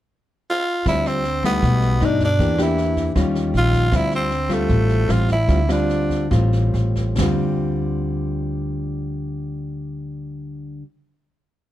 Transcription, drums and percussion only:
0.86 kick, cross-stick, snare
1.05 snare
1.24 snare
1.44 kick, cross-stick, snare
1.63 kick, snare
1.82 snare
2.01 cross-stick, snare
2.20 kick, snare
2.40 kick, snare
2.58 cross-stick, snare
2.78 snare
2.97 kick, snare
3.16 kick, cross-stick, snare
3.35 snare
3.54 snare
3.73 kick, snare
3.92 kick, cross-stick, snare
4.11 snare
4.31 snare
4.50 kick, cross-stick, snare
4.69 kick, snare
4.89 snare
5.09 cross-stick, snare
5.28 kick, snare
5.48 kick, snare
5.69 cross-stick, snare
5.90 snare
6.10 kick, snare
6.31 kick, cross-stick, snare
6.53 snare
6.74 snare
6.96 kick, snare
7.18 snare, floor tom, open hi-hat

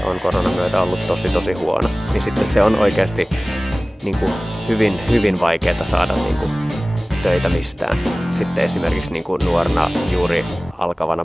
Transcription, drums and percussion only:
0.19 closed hi-hat
0.32 kick
0.45 snare, closed hi-hat
0.73 closed hi-hat
1.00 closed hi-hat
1.27 kick, closed hi-hat
1.55 snare, closed hi-hat
1.82 kick, closed hi-hat
2.09 kick, snare, closed hi-hat
2.36 snare, closed hi-hat
2.50 kick
2.63 closed hi-hat
2.90 closed hi-hat
3.18 closed hi-hat
3.31 kick
3.45 snare, closed hi-hat
3.72 kick, closed hi-hat
4.00 closed hi-hat
4.13 kick
4.26 snare, closed hi-hat
4.54 closed hi-hat
4.81 closed hi-hat
5.08 kick, snare, closed hi-hat
5.35 snare, closed hi-hat
5.61 kick, closed hi-hat
5.88 kick, closed hi-hat
6.15 snare, closed hi-hat
6.29 kick
6.43 closed hi-hat
6.70 closed hi-hat
6.97 closed hi-hat
7.11 kick
7.24 closed hi-hat
7.51 kick, closed hi-hat
7.78 closed hi-hat
7.91 kick
8.05 snare, closed hi-hat
8.32 snare, closed hi-hat
8.59 closed hi-hat
8.86 kick, closed hi-hat
9.14 closed hi-hat
9.41 kick, closed hi-hat
9.68 kick, closed hi-hat
9.95 snare, closed hi-hat
10.08 kick
10.22 closed hi-hat
10.49 closed hi-hat

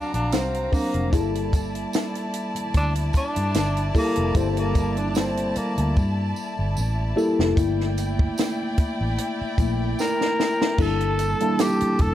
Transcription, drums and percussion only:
0.14 closed hi-hat
0.32 snare, closed hi-hat, tambourine
0.54 closed hi-hat
0.73 kick, open hi-hat, tambourine
0.94 closed hi-hat
1.13 kick, closed hi-hat, tambourine
1.35 closed hi-hat
1.53 kick, closed hi-hat, tambourine
1.75 closed hi-hat
1.93 snare, closed hi-hat, tambourine
2.15 closed hi-hat
2.33 closed hi-hat, tambourine
2.56 closed hi-hat
2.74 kick, closed hi-hat, tambourine
2.95 closed hi-hat
3.13 kick, closed hi-hat, tambourine
3.36 closed hi-hat
3.54 snare, closed hi-hat, tambourine
3.77 closed hi-hat
3.95 kick, open hi-hat, tambourine
4.16 closed hi-hat
4.35 kick, closed hi-hat, tambourine
4.57 closed hi-hat
4.75 kick, closed hi-hat, tambourine
4.97 closed hi-hat
5.15 snare, closed hi-hat, tambourine
5.37 closed hi-hat
5.55 closed hi-hat, tambourine
5.78 closed hi-hat
5.97 kick, tambourine
6.36 tambourine
6.77 tambourine
7.18 tambourine
7.40 snare
7.57 kick, closed hi-hat, tambourine
7.81 snare
7.98 closed hi-hat, tambourine
8.19 kick
8.38 snare, closed hi-hat, tambourine
8.78 kick, closed hi-hat, tambourine
9.18 closed hi-hat
9.58 kick, closed hi-hat, tambourine
9.99 snare, tambourine
10.21 snare
10.40 snare, tambourine
10.62 snare
10.78 kick, crash, tambourine
11.00 closed hi-hat
11.19 closed hi-hat, tambourine
11.40 closed hi-hat
11.59 snare, closed hi-hat, tambourine
11.80 closed hi-hat
11.99 kick, closed hi-hat, tambourine

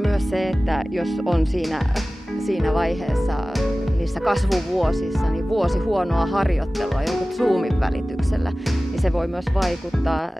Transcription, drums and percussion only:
0.04 kick
0.53 kick
1.32 kick
1.64 snare
1.81 kick, cross-stick
1.96 cross-stick, snare
2.60 kick
3.09 kick
3.55 cross-stick, snare
3.88 kick
4.36 kick, cross-stick
4.52 cross-stick, snare
5.15 kick
5.64 kick
6.43 kick
6.75 snare
6.92 cross-stick
7.07 cross-stick, snare
7.70 kick
8.19 kick
8.66 cross-stick, snare
8.98 kick
9.47 kick, cross-stick
9.62 cross-stick, snare

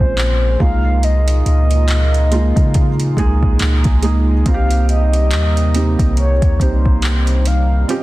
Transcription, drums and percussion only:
0.00 kick
0.18 clap
0.60 kick
1.03 closed hi-hat
1.28 closed hi-hat
1.46 closed hi-hat
1.71 closed hi-hat
1.88 clap, closed hi-hat
2.14 closed hi-hat
2.32 closed hi-hat
2.56 kick, closed hi-hat
2.74 kick, closed hi-hat
3.00 closed hi-hat
3.17 kick, closed hi-hat
3.43 kick
3.59 clap, closed hi-hat
3.84 kick, closed hi-hat
4.03 closed hi-hat
4.46 kick, closed hi-hat
4.71 closed hi-hat
4.89 closed hi-hat
5.13 closed hi-hat
5.31 clap, closed hi-hat
5.57 closed hi-hat
5.75 closed hi-hat
5.99 kick, closed hi-hat
6.17 closed hi-hat
6.42 kick, closed hi-hat
6.60 kick, closed hi-hat
6.86 kick
7.02 clap, closed hi-hat
7.27 closed hi-hat
7.46 closed hi-hat
7.89 closed hi-hat

